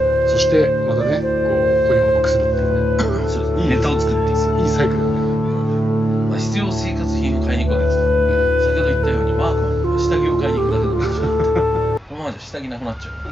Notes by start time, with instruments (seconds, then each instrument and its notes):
Already playing: synth drone D2 A2, bass flute C5
1.01 bass flute D5
1.23 bass flute C5
2.45 bass flute C5
2.53 bass flute B4
3.03 bass flute A4
3.09 bass flute G4
3.18 bass flute A4
7.66 bass flute B4
9.03 bass flute A4
9.84 bass flute F4
10.41 bass flute A4
10.57 bass flute G4
10.71 bass flute A4
10.84 bass flute G4
10.90 bass flute F4 G4
11.04 bass flute G4
11.18 bass flute A4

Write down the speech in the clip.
そしてまたねこうここに報告するっていうね。そうですいいネタを作っていういいサイクルだね。まあ、必要生活品を買いに行くわけですから、ねうん。先ほど言ったようにワークマンには下着を買いに行くだけでもいいしなって。このままじゃ下着なくなっちゃう